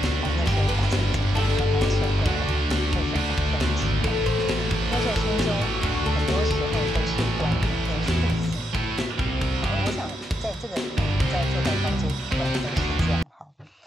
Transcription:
Already playing: D3 A3 D4
0.03 D2, snare, crash
0.25 D2, crash
0.46 G1 G2 D3 G3 G4, kick, crash
0.69 G1 B4, crash
0.82 snare
0.92 G1, snare, crash
1.14 G1, kick, crash
1.35 G1 G2 D3 G3 A4, crash
1.48 snare
1.58 G1, kick, crash
1.81 G1 G4, snare, crash
2.04 G1, crash
2.24 D2 D3 A3 D4 F#4, kick, crash
2.48 D2, crash
2.70 D2, snare, crash
2.93 kick, crash
3.14 D2 D3 A3 D4, crash
3.38 D2, kick, crash
3.60 D2, snare, crash
3.81 G#1, crash
4.03 A1 A2 E3 A3 A4, kick, crash
4.26 A1 C5, crash
4.38 snare
4.48 A1, snare, crash
4.71 A1, kick, crash
4.92 A1 A2 E3 A3 A4, crash
5.06 G4, snare
5.16 A1 A4, kick, crash
5.38 A1 G4, snare, crash
5.60 A1 F#4, crash
5.81 D2 D3 A3 D4 F#4, kick, crash
6.06 D2 A4, crash
6.18 snare
6.28 D2, snare, crash
6.51 A4, kick, crash
6.73 A1 A2 E3 A3, crash
6.86 snare
6.95 A1, kick, crash
7.18 A1, snare, crash
7.40 A1, high tom
7.52 floor tom
7.63 A1 A2 E3 A3, kick, crash
7.85 crash
8.07 E2 E3 B3 E4, snare, crash
8.30 A1 A2 E3, crash
8.42 snare
8.52 crash
8.74 A2 A3 E4 A4, kick, crash
8.96 muted distorted electric guitar stroke, muted picked electric bass stroke, snare, crash
9.18 C2 C3 G3 C4, kick, crash
9.41 kick, crash
9.64 G2 G3 D4 G4, kick, crash
9.86 muted distorted electric guitar stroke, muted picked electric bass stroke, snare, crash
10.09 crash
10.21 snare
10.31 kick, crash
10.53 crash
10.76 snare, crash
10.97 G1 G2 D3 G3, kick, crash
11.19 C2 C3 G3 C4, kick, crash
11.43 crash
11.65 G2 G3 D4 G4, snare, crash
11.87 C2 C3 G3, crash
12.10 crash
12.32 C3 C4 G4 C5, kick, crash
12.44 snare
12.54 muted distorted electric guitar stroke, muted picked electric bass stroke, snare, crash
12.77 D2 D3 A3 D4, kick, crash
12.98 E2 E3 B3 E4, kick, crash

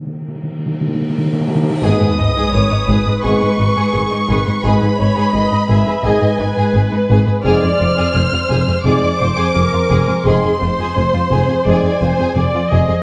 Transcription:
Already playing: cymbal swell
0.06 D#3
0.14 D#3
0.21 D#3
0.28 D#3
0.35 D#3
0.43 D#3
0.51 D#3
0.58 D#3
0.66 D#3
0.73 D#3
0.81 D#3
0.87 D#3
0.94 D#3
1.02 D#3
1.09 D#3
1.18 D#3
1.26 D#3
1.33 D#3
1.41 D#3
1.48 D#3
1.55 D#3
1.63 D#3
1.70 D#3
1.82 G#1 G#2 G#3 B3 G#4 B4 D#6, sub drop
2.01 G#2 G#4
2.18 G#1 G#2 D#4 D#5
2.36 G#2 G#4
2.53 G#1 G#2 G#4 C#5
2.71 G#2 D#4
2.88 G#1 G#2 G#4 B4
3.06 G#2 G#4
3.23 G#1 G#2 G#3 B3 G#4 C#6
3.41 G#2 G#4
3.59 G#1 G#2 D#4
3.76 G#2 G#4
3.93 G#1 G#2 G#4
4.11 G#2 D#4
4.29 G#1 G#2 G#4 B4
4.47 G#2 G#4
4.63 G#1 G#2 G#3 B3 G#4 B4 B5
4.81 G#2 G#4
4.98 G#1 G#2 D#4 C#5
5.16 G#2 G#4
5.34 G#1 G#2 G#4 D#5
5.52 G#2 D#4
5.68 G#1 G#2 G#4 E5
5.86 G#2 G#4
6.04 G#1 G#2 G#3 B3 G#4 D#5 G#5
6.21 G#2 G#4
6.39 G#1 G#2 D#4 B4
6.56 G#2 G#4
6.73 G#1 G#2 G#4
6.91 G#2 D#4
7.09 G#1 G#2 G#4
7.27 G#2 G#4
7.43 F1 F2 G#2 G#3 C4 G#4 C5 D5 F6
7.61 F2 G#4
7.79 F1 F2 F4
7.97 F2 G#4
8.14 F1 F2 G#4 C5
8.32 F2 F4
8.50 F1 F2 G#4
8.67 F2 G#4
8.84 F1 F2 G#2 G#3 C4 G#4 D5 D6
9.02 F2 G#4
9.20 F1 F2 F4 C5
9.37 F2 G#4
9.55 F1 F2 G#4 A#4
9.73 F2 F4
9.90 F1 F2 G#4
10.07 F2 G#4
10.24 F1 F2 G#2 G#3 C4 G#4 C5 C6
10.43 F2 G#4
10.60 F1 F2 F4 C5
10.78 F2 G#4
10.95 F1 F2 G#4
11.13 F2 F4
11.30 F1 F2 G#4
11.48 F2 G#4
11.65 F1 F2 G#2 G#3 C4 G#4 D5 G#5
11.82 F2 G#4
12.00 F1 F2 F4 C5
12.18 F2 G#4
12.36 F1 F2 G#4 D5
12.53 F2 F4
12.71 F1 F2 G#4 D#5
12.89 F2 G#4

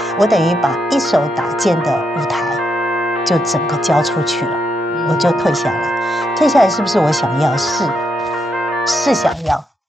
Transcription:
Already playing: A#2 A#3
0.09 G4
0.66 G#4
1.05 A#4
1.40 G#4 C5
1.59 C5
1.63 A#4
1.81 D#5
2.16 D#5 F5
2.35 F5
2.39 D5
2.58 C5
3.16 G4
3.70 G#4 A#4
3.92 C5
4.01 C5 D5
4.12 A#4
5.26 D#5
5.45 D5
5.54 F5
5.58 D5
5.65 C5
6.22 G4
6.74 A#4
6.80 G#4
7.12 C5
7.18 A#4
7.54 G#4 C5
7.68 D5
7.72 C5
7.76 A#4
7.89 F5
7.95 D#5
8.34 A#4
8.53 C5
8.68 D5 D#5
8.88 D#5 F5
9.26 F5 G5

